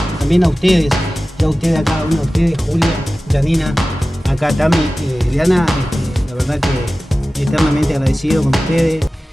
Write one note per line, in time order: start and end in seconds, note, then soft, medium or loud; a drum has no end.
0.00 0.17 G#1 medium
0.09 closed hi-hat soft
0.09 cabasa soft
0.21 0.41 G#1 loud
0.21 kick medium
0.21 open hi-hat loud
0.21 cabasa medium
0.33 closed hi-hat soft
0.33 cabasa soft
0.45 0.55 G#1 medium
0.45 kick loud
0.45 closed hi-hat loud
0.45 cabasa soft
0.57 closed hi-hat soft
0.57 cabasa soft
0.68 0.88 G#1 loud
0.68 open hi-hat loud
0.68 high tom medium
0.68 cabasa medium
0.80 closed hi-hat soft
0.80 cabasa soft
0.92 1.12 G#1 medium
0.92 kick loud
0.92 snare loud
0.92 clap loud
0.92 closed hi-hat medium
0.92 cabasa soft
1.04 closed hi-hat soft
1.04 cabasa soft
1.16 1.26 G#1 medium
1.16 open hi-hat loud
1.16 cabasa medium
1.28 cabasa soft
1.40 1.60 G#1 loud
1.40 kick loud
1.40 closed hi-hat medium
1.40 cabasa soft
1.52 closed hi-hat soft
1.52 cabasa soft
1.64 1.84 G#1 medium
1.64 open hi-hat loud
1.64 cabasa medium
1.76 closed hi-hat soft
1.76 high tom medium
1.76 cabasa soft
1.87 2.07 G#1 loud
1.87 kick loud
1.87 snare loud
1.87 clap medium
1.87 closed hi-hat medium
1.87 cabasa soft
1.99 closed hi-hat soft
1.99 cabasa soft
2.11 2.31 G#1 loud
2.11 open hi-hat loud
2.11 high tom medium
2.11 cabasa medium
2.23 closed hi-hat soft
2.23 cabasa soft
2.35 2.45 G#1 medium
2.35 kick loud
2.35 closed hi-hat loud
2.35 cabasa soft
2.47 closed hi-hat soft
2.47 cabasa soft
2.59 2.79 G#1 medium
2.59 kick medium
2.59 open hi-hat loud
2.59 cabasa medium
2.71 closed hi-hat soft
2.71 cabasa soft
2.83 3.02 G#1 medium
2.83 kick loud
2.83 snare loud
2.83 clap loud
2.83 closed hi-hat medium
2.83 cabasa soft
2.95 closed hi-hat soft
2.95 cabasa soft
3.07 3.16 G#1 loud
3.07 open hi-hat loud
3.07 cabasa medium
3.19 cabasa soft
3.30 3.50 F#1 loud
3.30 kick loud
3.30 closed hi-hat medium
3.30 cabasa soft
3.42 closed hi-hat soft
3.42 cabasa soft
3.54 3.74 F#1 medium
3.54 open hi-hat loud
3.54 cabasa medium
3.66 closed hi-hat soft
3.66 high tom medium
3.66 cabasa soft
3.78 3.98 F#1 loud
3.78 kick loud
3.78 snare loud
3.78 clap medium
3.78 closed hi-hat medium
3.78 cabasa soft
3.90 closed hi-hat soft
3.90 cabasa soft
4.02 4.21 F#1 loud
4.02 kick medium
4.02 open hi-hat medium
4.02 cabasa medium
4.14 closed hi-hat soft
4.14 cabasa soft
4.25 4.35 F#1 medium
4.25 kick loud
4.25 closed hi-hat medium
4.25 cabasa soft
4.38 closed hi-hat soft
4.38 cabasa soft
4.49 4.69 F#1 loud
4.49 open hi-hat loud
4.49 high tom medium
4.49 cabasa medium
4.61 closed hi-hat soft
4.61 cabasa soft
4.73 4.93 F#1 medium
4.73 kick loud
4.73 snare loud
4.73 clap loud
4.73 closed hi-hat medium
4.73 cabasa soft
4.85 closed hi-hat soft
4.85 cabasa soft
4.97 5.07 F#1 loud
4.97 open hi-hat loud
4.97 cabasa medium
5.09 cabasa soft
5.21 5.41 F#1 medium
5.21 kick loud
5.21 closed hi-hat medium
5.21 cabasa soft
5.33 closed hi-hat soft
5.33 cabasa soft
5.45 5.64 F#1 medium
5.45 open hi-hat loud
5.45 cabasa medium
5.57 closed hi-hat soft
5.57 high tom medium
5.57 cabasa soft
5.68 5.88 F#1 medium
5.68 kick loud
5.68 snare loud
5.68 clap medium
5.68 closed hi-hat medium
5.68 cabasa soft
5.81 closed hi-hat soft
5.81 cabasa soft
5.92 6.12 F#1 loud
5.92 open hi-hat loud
5.92 high tom medium
5.92 cabasa medium
6.04 closed hi-hat soft
6.04 cabasa soft
6.16 6.26 F#1 medium
6.16 kick loud
6.16 closed hi-hat medium
6.16 cabasa soft
6.28 closed hi-hat soft
6.28 cabasa soft
6.40 6.60 F#1 loud
6.40 kick medium
6.40 open hi-hat loud
6.40 cabasa medium
6.52 closed hi-hat soft
6.52 cabasa soft
6.64 6.83 F#1 medium
6.64 kick loud
6.64 snare loud
6.64 clap medium
6.64 closed hi-hat medium
6.64 cabasa soft
6.76 closed hi-hat soft
6.76 cabasa soft
6.87 6.97 F#1 loud
6.87 open hi-hat loud
6.87 cabasa medium
6.99 cabasa soft
7.11 7.31 C#2 loud
7.11 kick loud
7.11 closed hi-hat medium
7.11 cabasa soft
7.23 closed hi-hat soft
7.23 cabasa soft
7.35 7.55 C#2 medium
7.35 open hi-hat loud
7.35 cabasa medium
7.47 closed hi-hat soft
7.47 high tom medium
7.47 cabasa soft
7.59 7.79 C#2 loud
7.59 kick loud
7.59 snare loud
7.59 clap medium
7.59 closed hi-hat medium
7.59 cabasa soft
7.71 closed hi-hat soft
7.71 cabasa soft
7.83 8.03 C#2 loud
7.83 kick medium
7.83 open hi-hat loud
7.83 cabasa medium
7.95 closed hi-hat soft
7.95 cabasa soft
8.07 8.16 C#2 medium
8.07 kick loud
8.07 closed hi-hat medium
8.07 cabasa soft
8.19 closed hi-hat soft
8.19 cabasa soft
8.30 8.50 C#2 loud
8.30 open hi-hat loud
8.30 high tom medium
8.30 cabasa medium
8.42 closed hi-hat soft
8.42 cabasa soft
8.54 8.74 C#2 medium
8.54 kick loud
8.54 snare loud
8.54 clap medium
8.54 closed hi-hat medium
8.54 cabasa soft
8.66 closed hi-hat soft
8.66 cabasa soft
8.78 8.88 C#2 medium
8.78 open hi-hat loud
8.78 cabasa medium
8.90 cabasa soft
9.02 9.07 C#2 loud
9.02 kick loud
9.02 closed hi-hat medium
9.02 cabasa soft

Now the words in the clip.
también a ustedes, yo a ustedes, a cada una de ustedes, Julia, Janina, acá Tami, eh, Diana, este, la verdad que eternamente agradecido con ustedes.